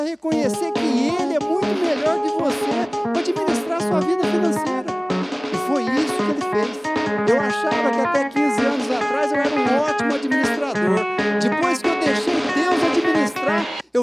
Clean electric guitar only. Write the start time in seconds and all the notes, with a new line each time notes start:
0.32 A#3
0.44 G#3
0.54 G#4
0.75 A#3
1.09 F4
1.19 C#4
1.41 G#4
1.62 G#3
2.06 G#4
2.39 C#4
2.61 G#4
2.71 A#3
2.93 G#4
3.05 A#3
3.37 D#4
3.48 A#3
3.80 G#3
3.92 F#3
4.02 F#4
4.24 G#3
4.57 D#4
4.67 C4
4.88 F#4
5.10 F#3
5.54 F#4
5.87 C4
6.09 F#4
6.19 G#3
6.41 F#4
6.52 G#3
6.84 D#4
6.96 D#4
7.06 G#3
7.18 G#3
7.28 A#3
7.39 G#3
7.49 G#4
7.71 A#3
8.05 F4
8.14 C#4
8.36 G#4
8.57 A#3
9.01 G#4
9.34 C#4
9.57 G#4
9.66 A#3
9.88 G#4
10.00 A#3
10.31 D#4
10.43 A#3
10.75 G#3
10.87 F#3
10.97 F#4
11.19 G#3
11.52 D#4
11.62 C4
11.84 F#4
12.06 G#3
12.49 F#4
12.83 C4
13.04 F#4
13.15 G#3
13.36 F#4
13.48 G#3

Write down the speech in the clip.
reconhecer que Ele é muito melhor que você para administrar a sua vida financeira. E foi isso que Ele fez. Eu achava que até 15 anos atrás eu era um ótimo administrador. Depois que eu deixei Deus administrar, eu